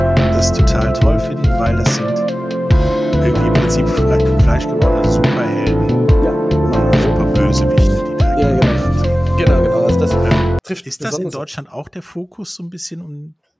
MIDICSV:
0, 0, Header, 1, 6, 480
1, 0, Start_track
1, 0, Tempo, 845070
1, 1538, Time_signature, 4, 2, 24, 8
1, 6016, End_track
2, 0, Start_track
2, 0, Title_t, "Soft synth lead"
2, 0, Program_c, 0, 80
2, 0, Note_on_c, 0, 76, 114
2, 818, Note_off_c, 0, 76, 0
2, 821, Note_on_c, 0, 77, 111
2, 1059, Note_on_c, 0, 74, 109
2, 1068, Note_off_c, 0, 77, 0
2, 1298, Note_on_c, 0, 72, 115
2, 1306, Note_off_c, 0, 74, 0
2, 1779, Note_on_c, 0, 71, 111
2, 1787, Note_off_c, 0, 72, 0
2, 2255, Note_off_c, 0, 71, 0
2, 2259, Note_on_c, 0, 69, 111
2, 2740, Note_on_c, 0, 71, 110
2, 2748, Note_off_c, 0, 69, 0
2, 3217, Note_on_c, 0, 69, 99
2, 3226, Note_off_c, 0, 71, 0
2, 3456, Note_off_c, 0, 69, 0
2, 3460, Note_on_c, 0, 69, 111
2, 4156, Note_off_c, 0, 69, 0
2, 4180, Note_on_c, 0, 72, 112
2, 4661, Note_on_c, 0, 77, 107
2, 4669, Note_off_c, 0, 72, 0
2, 4901, Note_on_c, 0, 74, 109
2, 4909, Note_off_c, 0, 77, 0
2, 5135, Note_off_c, 0, 74, 0
2, 5138, Note_on_c, 0, 72, 115
2, 5621, Note_on_c, 0, 71, 111
2, 5629, Note_off_c, 0, 72, 0
2, 6016, Note_off_c, 0, 71, 0
2, 6016, End_track
3, 0, Start_track
3, 0, Title_t, "Tine electric piano"
3, 0, Program_c, 1, 4
3, 0, Control_c, 1, 64, 127
3, 0, Note_on_c, 1, 57, 74
3, 0, Note_on_c, 1, 60, 69
3, 0, Note_on_c, 1, 64, 69
3, 0, Note_on_c, 1, 65, 69
3, 0, Note_on_c, 1, 72, 82
3, 1507, Note_off_c, 1, 57, 0
3, 1510, Note_off_c, 1, 60, 0
3, 1513, Note_off_c, 1, 65, 0
3, 1515, Note_off_c, 1, 72, 0
3, 1533, Note_on_c, 1, 57, 74
3, 1536, Note_on_c, 1, 62, 68
3, 1538, Note_off_c, 1, 64, 0
3, 1538, Note_on_c, 1, 64, 72
3, 1539, Note_on_c, 1, 65, 72
3, 1541, Note_on_c, 1, 72, 84
3, 1545, Control_c, 1, 64, 0
3, 1657, Control_c, 1, 64, 127
3, 1872, Note_off_c, 1, 57, 0
3, 1873, Note_off_c, 1, 62, 0
3, 1874, Note_off_c, 1, 64, 0
3, 1875, Note_off_c, 1, 65, 0
3, 1876, Note_off_c, 1, 72, 0
3, 1895, Note_on_c, 1, 57, 81
3, 1900, Note_on_c, 1, 62, 74
3, 1904, Note_on_c, 1, 64, 77
3, 1909, Note_on_c, 1, 65, 76
3, 1913, Note_on_c, 1, 60, 90
3, 2706, Note_off_c, 1, 57, 0
3, 2709, Note_off_c, 1, 62, 0
3, 2711, Note_off_c, 1, 64, 0
3, 2713, Note_off_c, 1, 65, 0
3, 2715, Note_off_c, 1, 60, 0
3, 2731, Note_on_c, 1, 57, 90
3, 2735, Note_on_c, 1, 62, 86
3, 2738, Note_on_c, 1, 64, 85
3, 2744, Note_on_c, 1, 65, 83
3, 2749, Note_on_c, 1, 60, 101
3, 3427, Note_off_c, 1, 57, 0
3, 3430, Note_off_c, 1, 62, 0
3, 3431, Note_off_c, 1, 64, 0
3, 3434, Note_off_c, 1, 65, 0
3, 3436, Note_off_c, 1, 60, 0
3, 3450, Note_on_c, 1, 57, 77
3, 3454, Note_on_c, 1, 62, 69
3, 3455, Note_on_c, 1, 64, 69
3, 3459, Note_on_c, 1, 65, 68
3, 3459, Note_on_c, 1, 72, 84
3, 3790, Note_off_c, 1, 57, 0
3, 3792, Note_off_c, 1, 62, 0
3, 3793, Note_off_c, 1, 64, 0
3, 3794, Note_off_c, 1, 65, 0
3, 3795, Note_off_c, 1, 72, 0
3, 3815, Note_on_c, 1, 57, 76
3, 3819, Note_on_c, 1, 62, 69
3, 3824, Note_on_c, 1, 60, 68
3, 3827, Note_on_c, 1, 65, 69
3, 3832, Note_on_c, 1, 72, 81
3, 5120, Note_off_c, 1, 57, 0
3, 5122, Note_off_c, 1, 62, 0
3, 5125, Note_off_c, 1, 60, 0
3, 5126, Note_off_c, 1, 65, 0
3, 5128, Note_off_c, 1, 72, 0
3, 5145, Control_c, 1, 64, 0
3, 5233, Control_c, 1, 64, 127
3, 5373, Note_on_c, 1, 57, 79
3, 5374, Note_on_c, 1, 60, 71
3, 5377, Note_on_c, 1, 64, 70
3, 5379, Note_on_c, 1, 65, 70
3, 5382, Note_on_c, 1, 72, 86
3, 5711, Note_off_c, 1, 57, 0
3, 5712, Note_off_c, 1, 60, 0
3, 5714, Note_off_c, 1, 64, 0
3, 5714, Note_off_c, 1, 65, 0
3, 5716, Note_off_c, 1, 72, 0
3, 5736, Note_on_c, 1, 57, 84
3, 5741, Note_on_c, 1, 60, 76
3, 5745, Note_on_c, 1, 64, 75
3, 5750, Note_on_c, 1, 65, 77
3, 5754, Note_on_c, 1, 69, 92
3, 6016, Note_off_c, 1, 57, 0
3, 6016, Note_off_c, 1, 60, 0
3, 6016, Note_off_c, 1, 64, 0
3, 6016, Note_off_c, 1, 65, 0
3, 6016, Note_off_c, 1, 69, 0
3, 6016, End_track
4, 0, Start_track
4, 0, Title_t, "Analog synth pad"
4, 0, Program_c, 2, 89
4, 0, Note_on_c, 2, 48, 79
4, 0, Note_on_c, 2, 53, 77
4, 0, Note_on_c, 2, 57, 75
4, 0, Note_on_c, 2, 72, 88
4, 1514, Note_off_c, 2, 57, 0
4, 1515, Note_off_c, 2, 48, 0
4, 1515, Note_off_c, 2, 53, 0
4, 1515, Note_off_c, 2, 72, 0
4, 1538, Note_on_c, 2, 50, 84
4, 1538, Note_on_c, 2, 76, 94
4, 1539, Note_on_c, 2, 53, 78
4, 1539, Note_on_c, 2, 60, 77
4, 3439, Note_off_c, 2, 76, 0
4, 5116, Note_off_c, 2, 50, 0
4, 5116, Note_off_c, 2, 60, 0
4, 5136, Note_on_c, 2, 57, 76
4, 5139, Note_on_c, 2, 48, 79
4, 6016, Note_off_c, 2, 48, 0
4, 6016, Note_off_c, 2, 53, 0
4, 6016, Note_off_c, 2, 57, 0
4, 6016, End_track
5, 0, Start_track
5, 0, Title_t, "Fingered electric bass"
5, 0, Program_c, 3, 33
5, 0, Note_on_c, 3, 29, 83
5, 284, Note_off_c, 3, 29, 0
5, 337, Note_on_c, 3, 36, 85
5, 511, Note_off_c, 3, 36, 0
5, 578, Note_on_c, 3, 45, 79
5, 667, Note_off_c, 3, 45, 0
5, 943, Note_on_c, 3, 29, 80
5, 1024, Note_off_c, 3, 29, 0
5, 1537, Note_on_c, 3, 38, 97
5, 1627, Note_off_c, 3, 38, 0
5, 1780, Note_on_c, 3, 38, 87
5, 1868, Note_off_c, 3, 38, 0
5, 1907, Note_on_c, 3, 33, 83
5, 2206, Note_off_c, 3, 33, 0
5, 2258, Note_on_c, 3, 36, 84
5, 2497, Note_off_c, 3, 36, 0
5, 2497, Note_on_c, 3, 38, 91
5, 2587, Note_off_c, 3, 38, 0
5, 2865, Note_on_c, 3, 33, 78
5, 2945, Note_off_c, 3, 33, 0
5, 3217, Note_on_c, 3, 33, 96
5, 3307, Note_off_c, 3, 33, 0
5, 3343, Note_on_c, 3, 47, 83
5, 3424, Note_off_c, 3, 47, 0
5, 3698, Note_on_c, 3, 38, 89
5, 3787, Note_off_c, 3, 38, 0
5, 3823, Note_on_c, 3, 33, 83
5, 4125, Note_off_c, 3, 33, 0
5, 4178, Note_on_c, 3, 36, 85
5, 4352, Note_off_c, 3, 36, 0
5, 4416, Note_on_c, 3, 43, 84
5, 4506, Note_off_c, 3, 43, 0
5, 4783, Note_on_c, 3, 33, 82
5, 4864, Note_off_c, 3, 33, 0
5, 4898, Note_on_c, 3, 36, 90
5, 4987, Note_off_c, 3, 36, 0
5, 5026, Note_on_c, 3, 29, 85
5, 5326, Note_off_c, 3, 29, 0
5, 5376, Note_on_c, 3, 41, 100
5, 5467, Note_off_c, 3, 41, 0
5, 5618, Note_on_c, 3, 41, 89
5, 5707, Note_off_c, 3, 41, 0
5, 5743, Note_on_c, 3, 29, 81
5, 6016, Note_off_c, 3, 29, 0
5, 6016, End_track
6, 0, Start_track
6, 0, Title_t, "Drums"
6, 95, Note_on_c, 9, 38, 114
6, 95, Note_on_c, 9, 42, 83
6, 152, Note_off_c, 9, 38, 0
6, 152, Note_off_c, 9, 42, 0
6, 221, Note_on_c, 9, 42, 36
6, 278, Note_off_c, 9, 42, 0
6, 335, Note_on_c, 9, 42, 79
6, 337, Note_on_c, 9, 36, 97
6, 392, Note_off_c, 9, 42, 0
6, 394, Note_off_c, 9, 36, 0
6, 462, Note_on_c, 9, 42, 54
6, 519, Note_off_c, 9, 42, 0
6, 576, Note_on_c, 9, 42, 80
6, 577, Note_on_c, 9, 36, 112
6, 633, Note_off_c, 9, 42, 0
6, 634, Note_off_c, 9, 36, 0
6, 702, Note_on_c, 9, 42, 37
6, 759, Note_off_c, 9, 42, 0
6, 817, Note_on_c, 9, 36, 61
6, 817, Note_on_c, 9, 42, 78
6, 874, Note_off_c, 9, 36, 0
6, 874, Note_off_c, 9, 42, 0
6, 943, Note_on_c, 9, 42, 53
6, 1000, Note_off_c, 9, 42, 0
6, 1056, Note_on_c, 9, 38, 114
6, 1056, Note_on_c, 9, 42, 81
6, 1113, Note_off_c, 9, 38, 0
6, 1113, Note_off_c, 9, 42, 0
6, 1183, Note_on_c, 9, 42, 37
6, 1239, Note_off_c, 9, 42, 0
6, 1297, Note_on_c, 9, 42, 80
6, 1354, Note_off_c, 9, 42, 0
6, 1424, Note_on_c, 9, 42, 53
6, 1481, Note_off_c, 9, 42, 0
6, 1537, Note_on_c, 9, 36, 114
6, 1538, Note_on_c, 9, 42, 83
6, 1538, Note_on_c, 9, 49, 100
6, 1594, Note_off_c, 9, 36, 0
6, 1595, Note_off_c, 9, 42, 0
6, 1595, Note_off_c, 9, 49, 0
6, 1778, Note_on_c, 9, 42, 85
6, 1835, Note_off_c, 9, 42, 0
6, 1906, Note_on_c, 9, 42, 52
6, 1962, Note_off_c, 9, 42, 0
6, 2019, Note_on_c, 9, 38, 126
6, 2019, Note_on_c, 9, 42, 87
6, 2075, Note_off_c, 9, 38, 0
6, 2075, Note_off_c, 9, 42, 0
6, 2257, Note_on_c, 9, 42, 81
6, 2314, Note_off_c, 9, 42, 0
6, 2385, Note_on_c, 9, 42, 55
6, 2442, Note_off_c, 9, 42, 0
6, 2497, Note_on_c, 9, 36, 118
6, 2499, Note_on_c, 9, 42, 85
6, 2554, Note_off_c, 9, 36, 0
6, 2555, Note_off_c, 9, 42, 0
6, 2737, Note_on_c, 9, 36, 64
6, 2738, Note_on_c, 9, 42, 85
6, 2794, Note_off_c, 9, 36, 0
6, 2794, Note_off_c, 9, 42, 0
6, 2864, Note_on_c, 9, 42, 56
6, 2921, Note_off_c, 9, 42, 0
6, 2976, Note_on_c, 9, 38, 119
6, 2976, Note_on_c, 9, 42, 83
6, 3033, Note_off_c, 9, 38, 0
6, 3033, Note_off_c, 9, 42, 0
6, 3217, Note_on_c, 9, 42, 84
6, 3274, Note_off_c, 9, 42, 0
6, 3345, Note_on_c, 9, 42, 54
6, 3402, Note_off_c, 9, 42, 0
6, 3457, Note_on_c, 9, 36, 119
6, 3458, Note_on_c, 9, 42, 85
6, 3514, Note_off_c, 9, 36, 0
6, 3515, Note_off_c, 9, 42, 0
6, 3697, Note_on_c, 9, 42, 82
6, 3754, Note_off_c, 9, 42, 0
6, 3824, Note_on_c, 9, 42, 54
6, 3880, Note_off_c, 9, 42, 0
6, 3937, Note_on_c, 9, 38, 127
6, 3937, Note_on_c, 9, 42, 85
6, 3993, Note_off_c, 9, 38, 0
6, 3993, Note_off_c, 9, 42, 0
6, 4176, Note_on_c, 9, 42, 84
6, 4233, Note_off_c, 9, 42, 0
6, 4303, Note_on_c, 9, 42, 54
6, 4360, Note_off_c, 9, 42, 0
6, 4416, Note_on_c, 9, 42, 83
6, 4417, Note_on_c, 9, 36, 120
6, 4473, Note_off_c, 9, 36, 0
6, 4473, Note_off_c, 9, 42, 0
6, 4656, Note_on_c, 9, 42, 84
6, 4657, Note_on_c, 9, 36, 65
6, 4713, Note_off_c, 9, 36, 0
6, 4713, Note_off_c, 9, 42, 0
6, 4782, Note_on_c, 9, 42, 57
6, 4839, Note_off_c, 9, 42, 0
6, 4897, Note_on_c, 9, 38, 124
6, 4897, Note_on_c, 9, 42, 82
6, 4953, Note_off_c, 9, 38, 0
6, 4953, Note_off_c, 9, 42, 0
6, 5136, Note_on_c, 9, 42, 84
6, 5193, Note_off_c, 9, 42, 0
6, 5263, Note_on_c, 9, 42, 55
6, 5320, Note_off_c, 9, 42, 0
6, 5377, Note_on_c, 9, 36, 120
6, 5377, Note_on_c, 9, 42, 83
6, 5434, Note_off_c, 9, 36, 0
6, 5434, Note_off_c, 9, 42, 0
6, 5617, Note_on_c, 9, 42, 82
6, 5674, Note_off_c, 9, 42, 0
6, 5742, Note_on_c, 9, 42, 53
6, 5799, Note_off_c, 9, 42, 0
6, 5857, Note_on_c, 9, 38, 127
6, 5857, Note_on_c, 9, 42, 84
6, 5914, Note_off_c, 9, 38, 0
6, 5914, Note_off_c, 9, 42, 0
6, 6016, End_track
0, 0, End_of_file